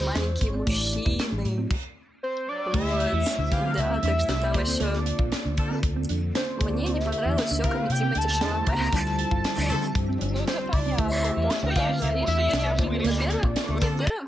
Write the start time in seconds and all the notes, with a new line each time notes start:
Already playing: C4 E4 F4 C5 D5
0.15 E2 D4, snare, closed hi-hat
0.28 muted clean electric guitar stroke
0.41 G#1, kick, closed hi-hat
0.48 C#5
0.54 C4 D5
0.65 A1 A3 E4 G4 C#5, kick, closed hi-hat
0.74 D5
0.93 muted clean electric guitar stroke, closed hi-hat
1.05 E1 E4, kick
1.19 snare, closed hi-hat
1.32 A1 D4
1.44 A2, muted clean electric guitar stroke, closed hi-hat
1.58 C4
1.71 kick, crash
2.23 C5
2.49 D5
2.72 D2 G3 A3 C4 E4 G4 A4 C5 E5, kick, crash
2.87 snare
3.00 muted clean electric guitar stroke, closed hi-hat
3.12 E2 E4
3.26 snare, closed hi-hat
3.38 D2 D4
3.51 D3 E3 C4 G4 F5, muted clean electric guitar stroke, kick, closed hi-hat
3.64 C4
3.77 D2 E5, muted clean electric guitar stroke, closed hi-hat
3.90 C4
4.03 E2 D4 E5, closed hi-hat
4.28 C2 D4, snare, closed hi-hat
4.42 muted clean electric guitar stroke
4.53 D2 D3 A#3 F4 A4 C5 D5, kick, closed hi-hat
4.67 C4, snare
4.80 D2 A#3 D5, closed hi-hat
4.93 snare
5.06 muted clean electric guitar stroke, closed hi-hat
5.19 A#1 F4, kick
5.32 snare, closed hi-hat
5.45 D2 D4
5.57 D3 F3 D4 A4, muted clean electric guitar stroke, kick, closed hi-hat
5.71 C4
5.83 D2, muted clean electric guitar stroke, kick, closed hi-hat
5.96 C4
6.09 F2 D4, closed hi-hat
6.35 D4 C5, snare, closed hi-hat
6.48 muted clean electric guitar stroke
6.59 D2 A#3 E4 G4 C5 D5 E5, kick, closed hi-hat
6.73 C4
6.86 C4 E5, closed hi-hat
7.00 snare
7.12 muted clean electric guitar stroke, closed hi-hat
7.25 E2 E4
7.38 snare, closed hi-hat
7.51 D2 D4
7.64 D3 G3 E4 A#4 F5, kick, closed hi-hat
7.77 C4
7.89 C3 G5, muted clean electric guitar stroke, closed hi-hat
8.02 C4
8.15 D2 D4 A5, closed hi-hat
8.29 snare
8.40 E2 A#3 D4 E4 G4 C5, snare, closed hi-hat
8.54 muted clean electric guitar stroke
8.66 C#2 A#5, kick, closed hi-hat
8.80 C4
8.92 D2 D3 F3 G3 C4 D4 E4 F4 G4 C5 A5, kick, closed hi-hat
9.06 snare
9.19 muted clean electric guitar stroke, closed hi-hat
9.31 G1 F4, kick
9.44 snare, closed hi-hat
9.57 D2 D4
9.70 D3 F3 E4 A4, muted clean electric guitar stroke, closed hi-hat
9.83 C4
9.95 G2, kick, closed hi-hat
10.09 C4
10.21 G1 D4, closed hi-hat
10.35 snare
10.47 D4 C5, snare, closed hi-hat
10.60 muted clean electric guitar stroke
10.73 C#2 D5, kick, open hi-hat
10.86 C4
10.97 D2 G3 A3 C4 E4 G4 A4 B4 E5, kick, closed hi-hat
11.05 C5
11.12 snare
11.24 muted clean electric guitar stroke, closed hi-hat
11.36 E2 E4
11.50 snare, closed hi-hat
11.62 D2 D4
11.70 G5
11.75 D3 E3 C4 G4 F5, muted clean electric guitar stroke, kick, snare, closed hi-hat
11.89 C4
12.02 D2 E5, muted clean electric guitar stroke, closed hi-hat
12.14 C4
12.27 E2 D4 E5, closed hi-hat
12.53 C2 D4, snare, closed hi-hat
12.65 muted clean electric guitar stroke
12.77 D2 D3 A#3 F4 A4 C5 D5, kick, closed hi-hat
12.91 C4
13.04 D2 A#3 D5, closed hi-hat
13.18 snare
13.30 muted clean electric guitar stroke, closed hi-hat
13.42 A#1 F4, kick
13.56 snare, closed hi-hat
13.68 D2 D4
13.81 D3 F3 D4 A4, muted clean electric guitar stroke, kick, closed hi-hat
13.94 C4